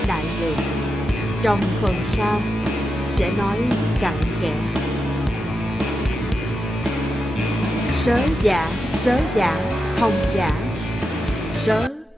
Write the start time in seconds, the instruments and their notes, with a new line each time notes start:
0.04 picked electric bass A1, distorted electric guitar A2, kick, crash
0.56 picked electric bass C#2, distorted electric guitar C#3, snare, open hi-hat
1.08 picked electric bass A1, distorted electric guitar A2, kick, open hi-hat
1.60 picked electric bass A1, distorted electric guitar A2, snare, open hi-hat
1.86 picked electric bass B1, distorted electric guitar B2, kick
2.13 picked electric bass A1, distorted electric guitar A2, kick, open hi-hat
2.65 picked electric bass C#2, distorted electric guitar C#3, snare, open hi-hat
3.17 picked electric bass A1, distorted electric guitar A2, kick, open hi-hat
3.70 picked electric bass A1, distorted electric guitar A2, snare, open hi-hat
3.96 picked electric bass B1, distorted electric guitar B2, kick
4.22 picked electric bass A1, distorted electric guitar A2, kick, open hi-hat
4.75 picked electric bass C#2, distorted electric guitar C#3, snare, open hi-hat
5.27 picked electric bass A1, distorted electric guitar A2, kick, open hi-hat
5.79 picked electric bass C#2, distorted electric guitar C#3, snare, open hi-hat
6.05 picked electric bass B1, distorted electric guitar B2, kick
6.32 picked electric bass A1, distorted electric guitar A2, kick, open hi-hat
6.83 picked electric bass C#2, distorted electric guitar C#3, snare, open hi-hat
7.35 picked electric bass A1, distorted electric guitar A2, snare
7.63 snare
7.76 snare
7.88 picked electric bass C#2, distorted electric guitar C#3, mid tom
8.14 picked electric bass B1, distorted electric guitar B2, snare
8.28 kick
8.40 picked electric bass F#1, distorted electric guitar F#2, kick, crash
8.66 picked electric bass F#1, distorted electric guitar C#4, ride
8.93 picked electric bass C#2, distorted electric guitar A3, snare, ride
9.18 picked electric bass F#1, distorted electric guitar F#3, lead electric guitar D5 F#5, kick, ride
9.43 picked electric bass F#1, distorted electric guitar C#3, lead electric guitar C#5 E5, ride
9.70 picked electric bass C#2, distorted electric guitar F#3, lead electric guitar F#4 D5, ride
9.97 picked electric bass F#1, distorted electric guitar A3, lead electric guitar C#5, snare, ride
10.23 picked electric bass G1, distorted electric guitar C#4, kick, ride
10.49 picked electric bass A1, distorted electric guitar A2, kick, ride
10.75 picked electric bass A1, distorted electric guitar D4, ride
11.00 picked electric bass E2, distorted electric guitar A3, snare, ride
11.27 picked electric bass A1, distorted electric guitar E3, kick, ride
11.54 picked electric bass A1, distorted electric guitar D3, lead electric guitar D5, ride
11.70 lead electric guitar E5
11.80 picked electric bass E2, distorted electric guitar E3, lead electric guitar G5, ride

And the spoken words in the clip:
đại lược. Trong phần sau sẽ nói cặn kẽ. Sớ giả, sớ giả, thông giả. Sớ